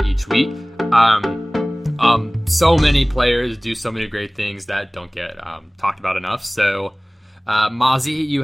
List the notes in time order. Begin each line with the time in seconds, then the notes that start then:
0.00 kick, cross-stick
0.31 F3 A#3 D4 A4, cross-stick
0.79 F3 A#3 D4 A4, cross-stick
1.23 F3 A#3 D4 A4, cross-stick
1.54 F3 A#3 D4 A4, high tom
1.85 mid tom
2.03 F3 A#3 D4 A4
2.16 mid tom
2.34 mid tom
2.47 floor tom
2.65 floor tom
2.78 F3 B3 D4 G4, kick, floor tom, open hi-hat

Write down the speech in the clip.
each week. Um, um, so many players do so many great things that don't get um, talked about enough. So, uh, Mozzie, you